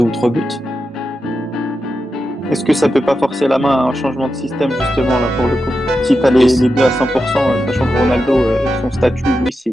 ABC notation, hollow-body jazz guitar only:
X:1
M:4/4
L:1/8
Q:"Swing" 1/4=202
K:Emix
V:1 name="Hollow-body jazz guitar"
[A,CEG] z [A,CEG] z [A,CEG] z [A,CEG] z | [_B,DEA] z [B,DEA] z [B,DEA] z [B,DEA] z | [=G,D=FB] z [G,DFB] z [G,DFB] z [G,DFB] z | [E,DAB] z [E,DAB] z [E,DAB] z [E,DAB] z |
[K:Amix] [A,,G,CF] z [A,,G,CF] z [A,,G,CF] z [A,,G,CF] z | [D,=CFB] z [D,CFB] z [D,CFB] z [D,CFB] z | [A,,G,CF] z [A,,G,CF] z [A,,G,CF] z [A,,G,CF] z | [A,,G,CF] z [A,,G,CF] z [A,,G,CF] z [A,,G,CF] z |]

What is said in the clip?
ou trois buts? Est-ce que ça peut pas forcer la main à un changement de système justement là pour le coup? Si tu as les, les, deux à 100%, sachant que Ronaldo, son statut, lui, c'est